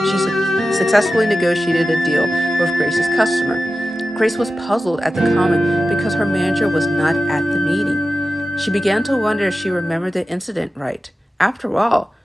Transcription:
0.00 1.13 D#3 medium
0.00 1.12 G3 soft
0.00 0.56 A#3 soft
0.00 1.07 G4 medium
0.00 1.12 G4 medium
0.00 0.28 F6 medium
0.06 1.71 C4 soft
0.27 0.34 A6 medium
0.32 0.60 G6 medium
0.58 1.24 A#3 soft
0.58 1.13 A#6 medium
1.05 1.15 E4 soft
1.12 5.17 F3 soft
1.12 4.39 F4 medium
1.12 2.32 F4 soft
1.12 4.38 A6 medium
1.71 2.95 C4 soft
2.32 5.23 F4 soft
2.96 4.37 C4 soft
3.65 5.21 A3 soft
4.38 5.19 C4 soft
5.14 9.91 G2 soft
5.14 9.93 D3 soft
5.14 9.90 D4 soft
5.14 9.89 G6 medium
5.18 9.95 F3 soft
5.18 9.96 A#3 soft
5.18 9.98 D4 soft
5.23 10.00 F4 medium

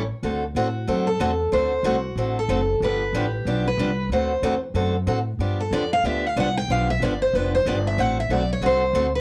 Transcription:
0.23 0.54 D2 medium
0.23 0.43 D3 medium
0.23 0.43 A3 medium
0.23 0.43 C4 medium
0.23 0.43 F#4 medium
0.23 0.43 A4 medium
0.55 0.86 A2 medium
0.55 0.66 D3 medium
0.55 0.66 A3 medium
0.55 0.67 C4 medium
0.55 0.66 F#4 medium
0.55 1.03 F#4 medium
0.55 0.67 A4 medium
0.87 1.19 F#2 medium
0.87 1.07 D3 medium
0.87 1.07 A3 medium
0.87 1.08 C4 medium
0.87 1.08 F#4 medium
0.87 1.08 A4 medium
1.07 1.49 A4 medium
1.20 1.51 E2 medium
1.20 1.30 D3 medium
1.20 1.31 A3 medium
1.20 1.31 C4 medium
1.20 1.31 F#4 medium
1.20 1.31 A4 medium
1.52 1.82 D2 medium
1.52 1.72 D3 medium
1.52 1.72 A3 medium
1.52 1.72 C4 medium
1.52 1.72 F#4 medium
1.52 1.72 A4 medium
1.52 2.00 C5 medium
1.83 2.15 C2 medium
1.83 1.95 D3 medium
1.83 1.95 A3 medium
1.83 1.95 C4 medium
1.83 1.95 F#4 medium
1.83 2.33 F#4 medium
1.83 1.95 A4 loud
2.16 2.48 A1 medium
2.16 2.37 D3 medium
2.16 2.37 A3 medium
2.16 2.37 C4 medium
2.16 2.37 F#4 medium
2.16 2.37 A4 medium
2.39 2.80 A4 medium
2.49 2.80 F#1 medium
2.49 2.60 D3 medium
2.49 2.60 A3 medium
2.49 2.60 C4 medium
2.49 2.60 F#4 medium
2.49 2.60 A4 medium
2.80 3.12 G1 medium
2.80 3.01 D3 medium
2.80 3.02 F3 medium
2.80 3.02 B3 medium
2.80 3.02 D4 medium
2.80 3.02 G4 medium
2.80 3.31 B4 medium
3.13 3.44 A1 medium
3.13 3.25 D3 medium
3.13 3.25 F3 medium
3.13 3.25 B3 medium
3.13 3.25 D4 medium
3.13 3.25 G4 medium
3.13 3.62 G4 medium
3.45 3.77 B1 medium
3.45 3.66 D3 medium
3.45 3.66 F3 medium
3.45 3.66 B3 medium
3.45 3.66 D4 medium
3.45 3.66 G4 medium
3.67 4.09 B4 medium
3.77 4.09 C2 medium
3.77 3.89 D3 medium
3.77 3.90 F3 medium
3.77 3.89 B3 medium
3.77 3.89 D4 medium
3.77 3.90 G4 medium
4.09 4.41 D2 medium
4.09 4.31 D3 medium
4.09 4.31 A3 medium
4.09 4.31 C4 medium
4.09 4.31 F#4 medium
4.09 4.31 A4 medium
4.09 4.60 C5 medium
4.42 4.74 E2 medium
4.42 4.54 D3 medium
4.42 4.54 A3 medium
4.42 4.54 C4 medium
4.42 4.54 F#4 loud
4.42 4.54 A4 medium
4.74 5.06 F#2 medium
4.74 4.95 D3 medium
4.74 4.95 A3 medium
4.74 4.95 C4 medium
4.74 4.95 F#4 medium
4.74 4.95 A4 medium
5.07 5.38 A2 medium
5.07 5.18 D3 medium
5.07 5.18 A3 medium
5.07 5.18 C4 medium
5.07 5.18 F#4 medium
5.07 5.19 A4 medium
5.39 5.70 G2 medium
5.39 5.60 D3 soft
5.39 5.60 F3 medium
5.39 5.60 B3 medium
5.39 5.60 D4 medium
5.39 5.60 G4 medium
5.60 5.73 A4 medium
5.71 6.03 F2 medium
5.71 5.83 D3 medium
5.71 5.83 F3 medium
5.71 5.83 B3 medium
5.71 5.83 D4 medium
5.71 5.83 G4 medium
5.71 5.91 D5 medium
5.93 6.05 F5 loud
6.03 6.35 D2 medium
6.03 6.24 D3 medium
6.03 6.24 F3 medium
6.03 6.24 B3 medium
6.03 6.25 D4 medium
6.03 6.25 G4 medium
6.03 6.26 E5 medium
6.26 6.38 F5 medium
6.36 6.68 C2 medium
6.36 6.47 D3 medium
6.36 6.47 F3 medium
6.36 6.48 B3 medium
6.36 6.48 D4 medium
6.36 6.48 G4 medium
6.36 6.57 F#5 medium
6.57 6.71 G5 loud
6.68 6.99 B1 medium
6.68 6.89 D3 medium
6.68 6.89 F3 medium
6.68 6.89 B3 medium
6.68 6.89 D4 medium
6.68 6.89 G4 medium
6.68 6.89 F5 medium
6.90 7.02 E5 medium
7.00 7.32 G1 medium
7.00 7.12 D3 medium
7.00 7.13 F3 medium
7.00 7.13 B3 loud
7.00 7.13 D4 medium
7.00 7.13 G4 medium
7.04 7.21 D5 medium
7.22 7.35 C5 medium
7.33 7.65 F1 medium
7.33 7.54 D3 medium
7.33 7.54 F3 medium
7.33 7.54 B3 medium
7.33 7.55 D4 medium
7.33 7.55 G4 medium
7.33 7.53 B4 medium
7.55 7.67 C5 medium
7.66 7.97 G1 medium
7.66 7.77 D3 medium
7.66 7.77 F3 medium
7.66 7.77 B3 medium
7.66 7.77 D4 medium
7.66 7.77 G4 medium
7.66 7.86 D5 medium
7.87 8.00 E5 medium
7.98 8.29 A1 medium
7.98 8.18 D3 medium
7.98 8.18 A3 medium
7.98 8.18 C4 medium
7.98 8.18 F#4 medium
7.98 8.18 A4 medium
7.98 8.18 F#5 medium
8.20 8.32 E5 medium
8.29 8.61 B1 medium
8.29 8.41 D3 medium
8.29 8.41 A3 medium
8.29 8.41 C4 medium
8.29 8.42 F#4 medium
8.29 8.42 A4 medium
8.29 8.50 D5 medium
8.53 8.64 C#5 medium
8.61 8.93 C2 medium
8.61 8.82 D3 medium
8.61 8.82 A3 medium
8.61 8.83 C4 medium
8.61 8.82 F#4 medium
8.61 8.83 A4 medium
8.66 9.12 C5 medium
8.93 9.20 D2 medium
8.93 9.06 D3 medium
8.93 9.06 A3 medium
8.93 9.06 C4 medium
8.93 9.06 F#4 loud
8.93 9.06 A4 medium
9.15 9.20 B4 medium

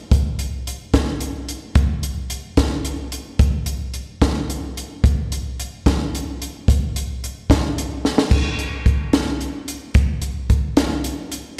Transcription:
0.12 kick loud
0.12 closed hi-hat medium
0.39 closed hi-hat medium
0.67 closed hi-hat medium
0.94 kick medium
0.94 snare loud
0.94 closed hi-hat medium
1.21 closed hi-hat medium
1.49 closed hi-hat medium
1.75 kick loud
1.75 closed hi-hat medium
2.03 closed hi-hat medium
2.30 closed hi-hat medium
2.57 kick medium
2.57 snare loud
2.57 closed hi-hat medium
2.85 closed hi-hat medium
3.12 closed hi-hat medium
3.39 kick loud
3.39 closed hi-hat medium
3.66 closed hi-hat medium
3.94 closed hi-hat soft
4.22 kick medium
4.22 snare loud
4.22 closed hi-hat medium
4.50 closed hi-hat medium
4.77 closed hi-hat medium
5.04 kick loud
5.04 closed hi-hat medium
5.32 closed hi-hat medium
5.60 closed hi-hat medium
5.86 kick medium
5.86 snare medium
5.86 closed hi-hat medium
6.15 closed hi-hat medium
6.42 closed hi-hat medium
6.68 kick loud
6.68 closed hi-hat medium
6.96 closed hi-hat medium
7.24 closed hi-hat medium
7.50 kick medium
7.50 snare loud
7.50 closed hi-hat medium
7.78 closed hi-hat medium
8.05 snare medium
8.18 snare medium
8.31 kick loud
8.31 crash medium
8.59 closed hi-hat medium
8.86 kick medium
8.86 closed hi-hat soft
9.13 snare loud
9.13 closed hi-hat medium
9.41 closed hi-hat soft
9.68 closed hi-hat medium
9.94 kick loud
9.94 closed hi-hat medium
10.22 closed hi-hat medium
10.50 kick medium
10.50 closed hi-hat medium
10.77 snare loud
10.77 closed hi-hat medium
11.04 closed hi-hat medium
11.32 closed hi-hat medium

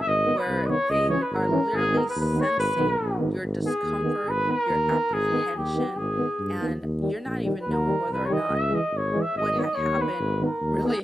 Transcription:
0.00 0.09 E5 loud
0.06 0.29 G#1 loud
0.06 0.40 D#5 loud
0.25 0.34 D#3 medium
0.25 0.34 B3 medium
0.38 0.67 B4 medium
0.47 0.70 C2 medium
0.66 0.76 D#3 medium
0.66 0.76 B3 medium
0.66 0.91 C#5 loud
0.66 0.71 D#5 medium
0.90 1.13 C#2 loud
0.90 1.09 D#5 loud
1.08 1.17 E3 medium
1.08 1.20 C#4 medium
1.08 1.23 C#5 medium
1.22 1.36 B4 medium
1.32 1.54 G#1 medium
1.32 1.77 A#4 medium
1.49 1.58 E3 medium
1.49 1.61 C#4 medium
1.73 1.96 G#1 loud
1.73 1.99 G#4 loud
1.92 2.01 D#3 medium
1.92 2.01 B3 medium
1.98 2.07 A#4 medium
2.09 2.16 B4 medium
2.16 2.39 D#2 loud
2.21 2.42 B4 medium
2.34 2.44 D#3 medium
2.34 2.43 B3 medium
2.40 2.59 C#5 loud
2.57 2.69 G#1 loud
2.57 3.17 B4 medium
2.77 2.97 B1 medium
2.77 2.86 D#3 medium
2.77 2.86 B3 medium
3.00 3.18 A#1 medium
3.19 3.39 G#1 medium
3.19 3.27 D#3 medium
3.19 3.27 B3 medium
3.42 3.65 G#1 medium
3.61 3.70 D#3 medium
3.61 3.72 B3 medium
3.66 4.31 G#4 medium
3.83 4.06 D#2 medium
4.03 4.12 D#3 medium
4.03 4.13 B3 medium
4.25 4.49 G#1 medium
4.25 4.52 B4 medium
4.46 4.54 D#3 medium
4.46 4.55 B3 medium
4.51 5.15 A#4 loud
4.69 4.92 D#2 medium
4.88 4.97 D#3 medium
4.88 4.98 B3 medium
5.10 5.34 G#1 medium
5.10 5.54 G#4 medium
5.31 5.40 D#3 medium
5.31 5.39 B3 medium
5.55 5.78 D#2 medium
5.55 5.98 G4 medium
5.75 5.83 D#3 medium
5.75 5.85 B3 medium
5.97 6.20 G#1 medium
5.97 6.60 G#4 medium
6.17 6.26 D#3 medium
6.17 6.25 B3 medium
6.39 6.58 G2 medium
6.60 6.79 D#2 medium
6.60 6.69 D#3 medium
6.60 6.69 B3 soft
6.82 7.05 D#2 medium
7.01 7.10 D#3 medium
7.01 7.10 G3 medium
7.25 7.48 A#1 medium
7.44 7.53 D#3 medium
7.44 7.53 G3 medium
7.61 7.74 B4 medium
7.67 7.90 D#2 medium
7.73 8.12 A#4 medium
7.87 7.96 D#3 medium
7.87 7.95 G3 medium
8.08 8.31 C2 medium
8.13 8.27 B4 medium
8.25 8.37 G3 medium
8.25 8.34 C#5 medium
8.30 8.38 D#3 medium
8.30 8.56 D#5 medium
8.49 8.73 C#2 medium
8.55 8.76 E5 medium
8.69 8.81 E3 medium
8.69 8.78 G#3 medium
8.75 8.99 D#5 medium
8.92 9.16 G#1 medium
8.97 9.22 C#5 medium
9.12 9.23 E3 medium
9.12 9.21 G#3 medium
9.21 9.37 E5 medium
9.36 9.59 G#1 medium
9.36 9.60 D#5 medium
9.54 9.66 D#3 medium
9.54 9.63 B3 medium
9.59 9.64 C#5 medium
9.59 9.76 D#5 medium
9.74 10.01 D#2 medium
9.74 10.03 C#5 medium
9.96 10.08 D#3 medium
9.96 10.05 B3 medium
10.01 10.42 B4 medium
10.20 10.44 G#1 loud
10.40 10.49 D#3 medium
10.40 10.49 B3 medium
10.46 10.88 A#4 medium
10.62 10.85 D#2 medium
10.83 10.92 D#3 medium
10.83 10.92 B3 medium
10.83 11.00 G#4 medium

